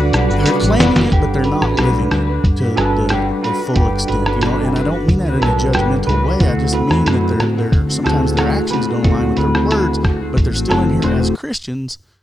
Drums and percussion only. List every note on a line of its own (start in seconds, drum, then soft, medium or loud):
0.13 cross-stick medium
0.13 closed hi-hat soft
0.13 shaker soft
0.30 shaker soft
0.46 closed hi-hat medium
0.46 shaker medium
0.64 shaker soft
0.80 snare medium
0.80 closed hi-hat soft
0.80 shaker soft
0.96 snare loud
0.96 shaker medium
1.12 kick loud
1.12 closed hi-hat medium
1.44 closed hi-hat soft
1.62 cross-stick medium
1.77 cross-stick medium
1.77 closed hi-hat medium
2.11 cross-stick medium
2.11 closed hi-hat soft
2.44 kick medium
2.44 closed hi-hat medium
2.77 cross-stick medium
2.77 closed hi-hat soft
3.09 cross-stick medium
3.09 closed hi-hat medium
3.44 closed hi-hat soft
3.76 kick medium
3.76 closed hi-hat medium
4.08 closed hi-hat soft
4.26 cross-stick medium
4.41 cross-stick medium
4.41 closed hi-hat medium
4.76 closed hi-hat soft
5.08 kick medium
5.08 closed hi-hat soft
5.42 cross-stick medium
5.42 closed hi-hat soft
5.73 cross-stick medium
5.73 closed hi-hat medium
6.09 closed hi-hat soft
6.40 kick loud
6.40 closed hi-hat medium
6.73 closed hi-hat soft
6.91 cross-stick medium
7.06 cross-stick medium
7.06 closed hi-hat medium
7.40 cross-stick medium
7.40 closed hi-hat soft
7.72 kick medium
7.72 closed hi-hat soft
8.06 cross-stick medium
8.06 closed hi-hat soft
8.37 cross-stick medium
8.37 closed hi-hat medium
8.73 closed hi-hat soft
9.04 kick loud
9.04 closed hi-hat medium
9.37 closed hi-hat soft
9.55 cross-stick medium
9.71 cross-stick medium
9.71 closed hi-hat medium
10.04 kick medium
10.04 cross-stick medium
10.04 closed hi-hat soft
10.37 kick medium
10.37 closed hi-hat medium
10.71 cross-stick medium
10.71 closed hi-hat soft
11.02 closed hi-hat medium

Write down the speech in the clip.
they're, they're the claiming one. it, but they're not living it to the the full extent, you know. And I don't mean that in a judgmental way. I just mean that they're they're sometimes their actions don't align with their words, but they're still in here as Christians,